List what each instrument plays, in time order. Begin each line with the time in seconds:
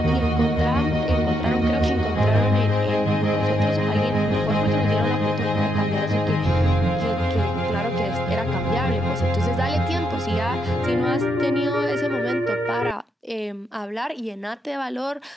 Already playing: harp A#3 D#4 F#4 A#4
0.03 cello section D#2, double bass section D#2, harp D#3, viola section A#3, violin section F#4 D#5
0.20 cello section D#2, viola section A#3, violin section F#4 D#5, harp A#4
0.38 cello section D#2, viola section A#3, harp D#4, violin section F#4 D#5
0.55 cello section D#2, viola section A#3, violin section F#4 D#5, harp A#4
0.72 cello section D#2, viola section A#3, harp F#4, violin section F#4 D#5
0.91 cello section D#2, harp A#3, viola section A#3, violin section F#4 D#5
1.08 cello section D#2, viola section A#3, harp D#4, violin section F#4 D#5
1.26 cello section D#2, viola section A#3, violin section F#4 D#5, harp A#4
1.43 cello section D#2, viola section A#3, harp D#4, violin section F#4 D#5
1.61 cello section D#2, viola section A#3, violin section F#4 D#5, harp A#4
1.79 cello section D#2, viola section A#3, harp F#4, violin section F#4 D#5
1.97 cello section D#2, harp A#3, viola section A#3, violin section F#4 D#5
2.15 double bass section G#1, harp G#2, cello section G#2, viola section C4, violin section G#4 D#5
2.33 cello section G#2, viola section C4, harp G#4, violin section G#4 D#5
2.50 cello section G#2, harp C4, viola section C4, violin section G#4 D#5
2.68 cello section G#2, viola section C4, harp G#4, violin section G#4 D#5
2.86 cello section G#2, viola section C4, harp D#4, violin section G#4 D#5
3.04 cello section G#2, harp D#3, viola section C4, violin section G#4 D#5
3.22 cello section G#2, harp C4, viola section C4, violin section G#4 D#5
3.40 cello section G#2, viola section C4, violin section G#4 D#5, harp G#4
3.58 cello section G#2, viola section C4, harp C4, violin section G#4 D#5
3.76 cello section G#2, viola section C4, harp G#4, violin section G#4 D#5
3.94 cello section G#2, viola section C4, harp D#4, violin section G#4 D#5
4.12 cello section G#2, harp D#3, viola section C4, violin section G#4 D#5
4.30 double bass section G#1, harp G#2, cello section G#2, viola section C4, violin section G#4 D#5
4.48 cello section G#2, viola section C4, violin section G#4 D#5, harp G#4
4.66 cello section G#2, harp C4, viola section C4, violin section G#4 D#5
4.84 cello section G#2, viola section C4, harp G#4, violin section G#4 D#5
5.02 cello section G#2, viola section C4, harp D#4, violin section G#4 D#5
5.20 cello section G#2, harp D#3, viola section C4, violin section G#4 D#5
5.38 cello section G#2, harp C4, viola section C4, violin section G#4 D#5
5.55 cello section G#2, viola section C4, harp G#4, violin section G#4 D#5
5.74 cello section G#2, harp C4, viola section C4, violin section G#4 D#5
5.91 cello section G#2, viola section C4, violin section G#4 D#5, harp G#4
6.09 cello section G#2, viola section C4, harp D#4, violin section G#4 D#5
6.27 cello section G#2, harp D#3, viola section C4, violin section G#4 D#5
6.44 double bass section F1, harp F2, cello section F2, viola section C4, violin section G#4 F5
6.63 cello section F2, viola section C4, violin section G#4 F5, harp G#4
6.82 cello section F2, harp C4, viola section C4, violin section G#4 F5
7.00 cello section F2, viola section C4, violin section G#4 F5, harp G#4
7.17 cello section F2, viola section C4, harp F4, violin section G#4 F5
7.36 cello section F2, harp C3, viola section C4, violin section G#4 F5
7.54 cello section F2, harp C4, viola section C4, violin section G#4 F5
7.72 cello section F2, viola section C4, harp G#4, violin section G#4 F5
7.90 cello section F2, harp C4, viola section C4, violin section G#4 F5
8.07 cello section F2, viola section C4, harp G#4, violin section G#4 F5
8.26 cello section F2, viola section C4, harp F4, violin section G#4 F5
8.44 cello section F2, harp C3, viola section C4, violin section G#4 F5
8.63 double bass section F1, harp F2, cello section F2, viola section C4, violin section G#4 F5
8.82 cello section F2, viola section C4, harp G#4, violin section G#4 F5
9.01 cello section F2, harp C4, viola section C4, violin section G#4 F5
9.18 cello section F2, viola section C4, harp G#4, violin section G#4 F5
9.38 cello section F2, viola section C4, harp F4, violin section G#4 F5
9.56 cello section F2, harp C3, viola section C4, violin section G#4 F5
9.74 cello section F2, harp C4, viola section C4, violin section G#4 F5
9.92 cello section F2, viola section C4, harp G#4, violin section G#4 F5
10.11 cello section F2, harp C4, viola section C4, violin section G#4 F5
10.29 cello section F2, viola section C4, harp G#4, violin section G#4 F5
10.47 cello section F2, viola section C4, harp F4, violin section G#4 F5
10.65 cello section F2, harp A#2 C3, viola section C4, violin section G#4 F5
10.70 harp D4
10.74 harp F4
10.79 harp A#4
10.84 clarinet F4, oboe A#4, flute D5
11.03 oboe A#4, flute D5
11.20 clarinet G4, oboe A#4, flute D5
11.38 clarinet F4, oboe A#4, flute D5
11.54 oboe A#4, flute D5
11.73 clarinet G#4, oboe A#4, flute D5
11.91 clarinet G4, oboe A#4, flute D5
12.10 oboe A#4, flute D5
12.27 clarinet F4, oboe A#4, flute D5
12.46 clarinet A#4, oboe A#4, flute D5
12.65 oboe A#4, flute D5
12.81 harp A#2, clarinet G#4, oboe A#4, flute D5
12.86 harp D#4